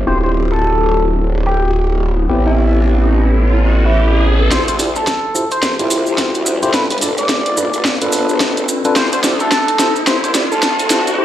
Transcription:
0.07 2.27 D1 medium
0.07 2.27 C4 medium
0.07 2.27 E4 medium
0.07 2.27 F4 medium
0.07 2.27 G4 medium
0.07 0.18 C5 medium
0.07 riser medium
0.24 0.31 C5 medium
0.51 1.04 A4 medium
1.46 1.71 G4 loud
2.29 4.49 A1 medium
2.29 4.49 B3 medium
2.29 4.49 C4 medium
2.29 4.49 E4 medium
2.29 4.49 G4 medium
2.46 2.55 E4 medium
2.57 2.82 E4 medium
3.85 4.24 E4 medium
4.51 5.05 D2 loud
4.51 4.65 E4 medium
4.51 4.65 F4 medium
4.51 4.65 G4 medium
4.51 4.62 C5 medium
4.51 4.65 C5 loud
4.51 kick medium
4.51 snare soft
4.51 closed hi-hat medium
4.51 riser medium
4.51 maracas soft
4.68 4.75 C5 medium
4.68 closed hi-hat medium
4.68 maracas soft
4.79 4.88 E4 medium
4.79 4.88 F4 medium
4.79 4.88 G4 medium
4.79 4.88 D5 medium
4.79 open hi-hat medium
4.79 maracas medium
4.96 5.48 A4 medium
4.96 maracas soft
5.07 kick loud
5.07 snare soft
5.07 closed hi-hat medium
5.07 maracas soft
5.35 5.43 E4 medium
5.35 5.43 F4 medium
5.35 5.43 G4 medium
5.35 5.43 C5 medium
5.35 maracas medium
5.51 5.74 C5 medium
5.51 closed hi-hat soft
5.51 maracas soft
5.63 5.77 F1 medium
5.63 kick medium
5.63 snare medium
5.63 closed hi-hat medium
5.63 maracas soft
5.79 6.04 C2 medium
5.79 6.59 E4 medium
5.79 6.59 F4 medium
5.79 6.59 G4 medium
5.79 6.59 C5 loud
5.79 closed hi-hat medium
5.79 maracas soft
5.90 open hi-hat medium
5.90 maracas medium
6.06 6.72 D2 loud
6.06 maracas soft
6.18 kick loud
6.18 snare medium
6.18 closed hi-hat medium
6.18 maracas soft
6.34 closed hi-hat soft
6.34 maracas soft
6.46 maracas loud
6.62 6.71 E4 medium
6.62 6.71 F4 medium
6.62 6.71 G4 medium
6.62 6.71 C5 loud
6.62 closed hi-hat soft
6.62 maracas soft
6.74 6.87 D4 medium
6.74 6.87 F4 medium
6.74 6.87 A4 medium
6.74 6.84 B4 medium
6.74 6.87 B4 loud
6.74 kick medium
6.74 snare medium
6.74 closed hi-hat medium
6.74 maracas medium
6.90 7.47 G1 loud
6.90 6.98 B4 medium
6.90 closed hi-hat medium
6.90 maracas soft
6.92 closed hi-hat soft
6.98 7.10 D4 medium
6.98 7.10 F4 medium
6.98 7.10 A4 medium
6.98 7.10 D5 medium
6.98 closed hi-hat soft
6.98 open hi-hat medium
7.02 maracas loud
7.18 7.95 D5 loud
7.18 closed hi-hat soft
7.18 maracas soft
7.29 kick medium
7.29 snare medium
7.29 closed hi-hat medium
7.29 maracas medium
7.46 7.71 F#1 loud
7.46 closed hi-hat medium
7.57 7.65 D4 medium
7.57 7.65 F4 medium
7.57 7.65 A4 medium
7.57 7.65 B4 medium
7.57 maracas medium
7.73 8.27 G1 loud
7.73 closed hi-hat soft
7.73 maracas soft
7.85 kick medium
7.85 snare medium
7.85 maracas medium
8.01 8.81 D4 medium
8.01 8.81 F4 medium
8.01 8.81 A4 medium
8.01 8.81 B4 loud
8.01 closed hi-hat medium
8.01 maracas soft
8.12 open hi-hat medium
8.12 maracas loud
8.29 8.66 G1 loud
8.29 maracas soft
8.40 kick loud
8.40 snare medium
8.40 closed hi-hat medium
8.40 maracas soft
8.57 closed hi-hat medium
8.57 maracas soft
8.68 maracas medium
8.85 8.93 D4 loud
8.85 8.93 F4 medium
8.85 8.93 A4 medium
8.85 8.93 B4 loud
8.85 closed hi-hat soft
8.85 maracas soft
8.96 9.50 D2 loud
8.96 9.09 G4 medium
8.96 9.07 C5 medium
8.96 kick loud
8.96 snare medium
8.96 closed hi-hat medium
8.96 maracas medium
9.12 9.20 C5 medium
9.12 closed hi-hat medium
9.12 maracas soft
9.23 9.32 E4 medium
9.23 9.32 F4 medium
9.23 9.32 G4 medium
9.23 9.32 D5 medium
9.23 snare medium
9.23 open hi-hat medium
9.23 maracas medium
9.40 9.93 A4 medium
9.40 maracas soft
9.51 kick loud
9.51 snare medium
9.51 closed hi-hat medium
9.51 maracas medium
9.68 closed hi-hat medium
9.79 9.87 E4 medium
9.79 9.87 F4 medium
9.79 9.87 G4 medium
9.79 9.87 C5 medium
9.79 snare medium
9.79 maracas medium
9.96 maracas soft
10.07 10.21 F1 loud
10.07 10.20 E4 medium
10.07 10.20 F4 medium
10.07 10.20 G4 medium
10.07 10.18 C5 medium
10.07 10.20 C5 medium
10.07 kick loud
10.07 snare medium
10.07 closed hi-hat medium
10.07 maracas medium
10.23 10.49 C2 loud
10.23 10.31 C5 medium
10.23 closed hi-hat medium
10.23 maracas soft
10.34 10.43 E4 medium
10.34 10.43 F4 medium
10.34 10.43 G4 medium
10.34 10.43 D5 medium
10.34 snare medium
10.34 open hi-hat medium
10.34 maracas medium
10.51 11.16 D2 loud
10.51 11.04 A4 medium
10.51 maracas soft
10.62 kick loud
10.62 snare medium
10.62 closed hi-hat medium
10.62 maracas medium
10.79 closed hi-hat medium
10.79 maracas soft
10.90 10.99 E4 medium
10.90 10.99 F4 medium
10.90 10.99 G4 medium
10.90 10.99 C5 medium
10.90 snare medium
10.90 maracas loud
11.07 closed hi-hat soft
11.07 maracas soft
11.18 11.25 E4 medium
11.18 11.25 G4 medium
11.18 11.25 C5 medium

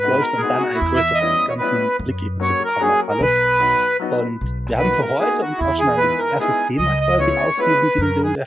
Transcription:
0.00 0.15 G#2 medium
0.00 0.24 G#3 soft
0.00 0.25 B3 soft
0.00 0.23 B4 medium
0.04 0.25 D#4 soft
0.04 0.25 F#4 medium
0.20 0.41 A#4 medium
0.38 0.62 G#4 medium
0.42 0.64 G#3 medium
0.42 0.64 B3 soft
0.42 0.64 D#4 soft
0.42 0.65 F#4 medium
0.57 0.80 F#4 medium
0.75 1.00 E4 medium
0.81 1.33 E2 medium
0.96 1.19 E5 medium
1.15 1.46 D#5 medium
1.21 1.42 G3 medium
1.21 1.43 B3 soft
1.21 1.43 C#4 soft
1.21 1.43 E4 medium
1.49 1.54 C#5 medium
1.58 1.82 G3 medium
1.58 1.82 B3 soft
1.58 1.83 C#4 soft
1.58 1.97 B4 medium
1.63 1.83 E4 medium
1.99 2.51 F#2 medium
2.40 2.61 F#3 soft
2.40 2.61 A#3 soft
2.40 2.62 C#4 soft
2.40 2.62 F#4 medium
2.40 2.63 C#5 medium
2.65 2.82 A#4 medium
2.80 3.01 F#3 medium
2.80 3.01 A#3 soft
2.80 3.02 C#4 soft
2.80 3.02 F#4 medium
2.80 3.00 G#4 medium
3.09 3.21 A#4 medium
3.20 3.72 B1 medium
3.20 3.97 B4 medium
3.59 3.81 F#3 soft
3.59 3.81 B3 soft
3.59 3.81 D#4 soft
3.59 3.82 F#4 medium
4.00 4.21 F#3 medium
4.00 4.22 B3 medium
4.00 4.22 D#4 medium
4.00 4.22 F#4 medium
4.41 4.92 B1 medium
4.78 5.01 A#3 soft
4.78 5.01 B3 soft
4.78 5.02 D#4 soft
4.78 5.02 F#4 soft
4.78 5.01 B4 medium
5.01 5.18 A#4 medium
5.19 5.41 A#3 soft
5.19 5.41 B3 soft
5.19 5.41 D#4 soft
5.19 5.42 F#4 medium
5.19 5.41 G#4 medium
5.41 5.60 F#4 medium
5.58 6.12 E2 medium
5.58 5.81 E4 medium
5.79 5.99 G#4 medium
5.97 6.21 G#3 soft
5.97 6.21 B3 soft
5.97 6.21 D#4 soft
5.97 6.21 E4 medium
5.97 6.20 B4 medium
6.19 6.39 A#4 medium
6.39 6.60 G#3 medium
6.39 6.61 B3 soft
6.39 6.61 D#4 medium
6.39 6.61 E4 medium
6.39 6.68 G#4 medium
6.78 7.30 C#2 medium
6.78 6.99 D#5 medium
7.01 7.19 D#5 medium
7.19 7.40 G#3 medium
7.19 7.40 B3 soft
7.19 7.40 C#4 soft
7.19 7.41 E4 medium
7.19 7.60 C#5 medium
7.57 7.79 G#3 medium
7.57 7.80 B3 soft
7.57 7.80 C#4 soft
7.57 7.80 E4 medium
7.57 8.00 B4 medium
7.98 8.35 F#2 medium
7.98 8.22 A#4 medium
8.24 8.35 G#4 medium

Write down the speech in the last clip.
beleuchten, um dann einen größeren, ganzen Blick eben zu bekommen auf alles. Und wir haben für heute uns auch schon ein erstes Thema quasi aus diesen Dimensionen der